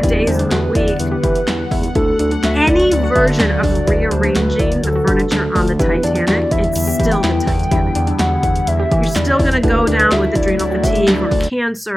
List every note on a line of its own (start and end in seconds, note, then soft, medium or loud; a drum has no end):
0.00 0.20 E2 loud
0.00 1.92 D3 medium
0.00 1.92 G3 medium
0.00 1.92 B3 medium
0.00 1.92 D4 medium
0.00 0.21 E4 medium
0.00 1.92 E4 medium
0.00 1.92 G4 medium
0.00 0.29 D5 loud
0.00 5.75 F#5 medium
0.00 kick loud
0.00 closed hi-hat medium
0.27 0.44 E2 loud
0.27 0.36 D4 medium
0.27 0.51 C5 medium
0.27 closed hi-hat medium
0.39 0.48 D4 medium
0.39 closed hi-hat medium
0.51 0.68 E2 loud
0.51 0.69 F#4 medium
0.51 0.74 B4 medium
0.51 snare loud
0.51 clap medium
0.51 closed hi-hat medium
0.75 0.92 E2 loud
0.75 0.93 E4 medium
0.75 0.98 D5 medium
0.75 kick medium
0.75 closed hi-hat medium
0.88 closed hi-hat medium
0.99 1.16 E2 loud
0.99 1.68 B4 medium
0.99 closed hi-hat medium
1.11 1.20 G4 medium
1.24 1.40 E3 loud
1.24 1.41 G4 medium
1.24 kick loud
1.24 closed hi-hat medium
1.35 closed hi-hat medium
1.47 1.64 E2 loud
1.47 1.65 E4 medium
1.47 snare loud
1.47 clap medium
1.47 closed hi-hat medium
1.71 1.88 E2 loud
1.71 1.89 E4 medium
1.71 kick medium
1.71 open hi-hat medium
1.83 closed hi-hat medium
1.95 2.12 D2 loud
1.95 11.50 D3 medium
1.95 5.76 F#3 medium
1.95 3.84 A3 medium
1.95 5.76 A3 medium
1.95 3.84 D4 medium
1.95 2.13 E4 medium
1.95 3.84 F#4 medium
1.95 2.18 A4 loud
1.95 3.84 A4 medium
1.95 kick loud
1.95 closed hi-hat medium
2.19 2.36 D2 loud
2.19 2.28 D4 medium
2.19 2.30 A4 medium
2.19 closed hi-hat medium
2.31 2.40 D4 medium
2.31 closed hi-hat medium
2.43 2.60 D2 loud
2.43 2.61 F#4 medium
2.43 2.54 E5 loud
2.43 snare loud
2.43 clap medium
2.43 closed hi-hat medium
2.67 2.84 D2 loud
2.67 2.85 E4 medium
2.67 2.90 D5 loud
2.67 kick medium
2.67 closed hi-hat medium
2.80 closed hi-hat medium
2.92 3.08 D2 loud
2.92 3.14 D5 loud
2.92 closed hi-hat medium
3.03 3.12 F#4 medium
3.15 3.41 D3 loud
3.15 3.33 F#4 medium
3.15 3.26 E5 loud
3.15 kick loud
3.15 closed hi-hat medium
3.28 closed hi-hat medium
3.39 3.56 D2 loud
3.39 3.57 D4 medium
3.39 3.62 D5 loud
3.39 snare loud
3.39 clap medium
3.39 closed hi-hat medium
3.63 3.80 D2 loud
3.63 3.81 D4 medium
3.63 4.13 D5 loud
3.63 kick medium
3.63 open hi-hat medium
3.75 closed hi-hat medium
3.87 4.04 D2 loud
3.87 5.52 A3 medium
3.87 5.52 D4 medium
3.87 4.05 E4 medium
3.87 5.52 F#4 medium
3.87 5.52 B4 medium
3.87 kick loud
3.87 closed hi-hat medium
4.11 4.29 D2 loud
4.11 4.20 D4 medium
4.11 4.35 C5 medium
4.11 closed hi-hat medium
4.23 4.32 D4 medium
4.23 closed hi-hat medium
4.35 4.52 D2 loud
4.35 4.53 F#4 medium
4.35 4.61 B4 medium
4.35 snare loud
4.35 clap medium
4.35 closed hi-hat medium
4.59 4.76 D2 loud
4.59 4.77 E4 medium
4.59 4.85 D5 loud
4.59 kick medium
4.59 closed hi-hat medium
4.72 closed hi-hat medium
4.84 5.00 D2 loud
4.84 5.55 A4 medium
4.84 closed hi-hat medium
4.96 5.04 F#4 medium
5.08 5.24 D3 loud
5.08 5.25 F#4 medium
5.08 kick loud
5.08 closed hi-hat medium
5.20 closed hi-hat medium
5.31 5.48 D2 loud
5.31 5.49 D4 medium
5.31 snare loud
5.31 clap medium
5.31 closed hi-hat medium
5.55 5.81 D2 loud
5.55 5.79 A3 medium
5.55 5.73 D4 medium
5.55 5.78 D4 medium
5.55 5.79 F#4 medium
5.55 5.79 A4 medium
5.55 kick loud
5.55 open hi-hat medium
5.68 closed hi-hat medium
5.79 5.96 E2 loud
5.79 9.60 G3 medium
5.79 9.60 B3 medium
5.79 7.68 B3 medium
5.79 7.68 D4 medium
5.79 7.70 E4 medium
5.79 5.97 E4 medium
5.79 7.68 E4 medium
5.79 7.68 G4 medium
5.79 6.05 B4 loud
5.79 kick loud
5.79 closed hi-hat medium
6.03 6.20 E2 loud
6.03 6.12 D4 medium
6.03 6.53 D5 loud
6.03 closed hi-hat medium
6.15 6.24 D4 medium
6.15 closed hi-hat medium
6.28 6.44 E2 loud
6.28 6.45 F#4 medium
6.28 snare loud
6.28 clap medium
6.28 closed hi-hat medium
6.51 6.68 E2 loud
6.51 6.69 E4 medium
6.51 6.75 E5 loud
6.51 kick medium
6.51 closed hi-hat medium
6.64 closed hi-hat medium
6.75 6.92 E2 loud
6.75 7.13 E5 loud
6.75 closed hi-hat medium
6.87 6.96 G4 medium
6.99 7.16 E3 loud
6.99 7.17 G4 medium
6.99 kick loud
6.99 closed hi-hat medium
7.11 7.47 G5 loud
7.11 closed hi-hat medium
7.23 7.40 E2 loud
7.23 7.41 E4 medium
7.23 snare loud
7.23 clap loud
7.23 closed hi-hat medium
7.47 7.64 E2 loud
7.47 7.65 E4 medium
7.47 8.15 G5 loud
7.47 kick loud
7.47 open hi-hat medium
7.59 closed hi-hat soft
7.71 7.88 E2 loud
7.71 9.60 B3 medium
7.71 9.60 D4 medium
7.71 7.89 E4 loud
7.71 11.50 E4 medium
7.71 9.60 E4 medium
7.71 9.60 G4 medium
7.71 kick loud
7.71 closed hi-hat medium
7.95 8.12 E2 loud
7.95 8.04 D4 medium
7.95 closed hi-hat medium
8.07 8.16 D4 medium
8.07 closed hi-hat medium
8.19 8.36 E2 loud
8.19 8.37 F#4 medium
8.19 8.69 F#5 loud
8.19 snare loud
8.19 clap medium
8.19 closed hi-hat medium
8.43 8.60 E2 loud
8.43 8.61 E4 medium
8.43 kick medium
8.43 closed hi-hat medium
8.56 closed hi-hat medium
8.67 8.84 E2 loud
8.67 9.15 E5 loud
8.67 closed hi-hat medium
8.79 8.88 G4 medium
8.92 9.08 E3 loud
8.92 9.09 G4 medium
8.92 kick loud
8.92 closed hi-hat medium
9.03 closed hi-hat medium
9.15 9.32 E2 medium
9.15 9.33 E4 medium
9.15 9.49 D5 loud
9.15 snare loud
9.15 clap loud
9.15 closed hi-hat medium
9.39 9.56 E2 loud
9.39 9.57 E4 medium
9.39 kick loud
9.39 open hi-hat medium
9.52 closed hi-hat medium
9.63 9.80 D2 loud
9.63 11.50 F#3 medium
9.63 11.50 A3 medium
9.63 11.50 D4 medium
9.63 9.81 E4 medium
9.63 11.50 F#4 medium
9.63 11.50 A4 medium
9.63 9.86 B4 loud
9.63 kick loud
9.63 closed hi-hat medium
9.87 10.04 D2 loud
9.87 9.96 D4 medium
9.87 10.13 B4 medium
9.87 closed hi-hat medium
9.99 10.08 D4 medium
9.99 closed hi-hat medium
10.11 10.28 D2 loud
10.11 10.29 F#4 medium
10.11 10.37 E5 loud
10.11 snare loud
10.11 clap medium
10.11 closed hi-hat medium
10.35 10.52 D2 loud
10.35 10.53 E4 medium
10.35 10.59 D5 loud
10.35 kick medium
10.35 closed hi-hat medium
10.48 closed hi-hat medium
10.59 10.85 D2 loud
10.59 10.85 D5 medium
10.59 closed hi-hat medium
10.71 10.80 F#4 medium
10.83 11.00 D3 loud
10.83 11.01 F#4 medium
10.83 11.07 E5 loud
10.83 kick loud
10.83 closed hi-hat medium
10.95 closed hi-hat medium
11.07 11.24 D2 loud
11.07 11.25 D4 medium
11.07 11.50 D5 loud
11.07 snare loud
11.07 clap medium
11.07 closed hi-hat medium
11.31 11.50 D2 loud
11.31 11.49 D4 medium
11.31 kick medium
11.31 open hi-hat medium
11.43 closed hi-hat medium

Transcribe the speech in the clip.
days in the week, any version of rearranging the furniture on the Titanic, it's still the Titanic. You're still going to go down with adrenal fatigue or cancer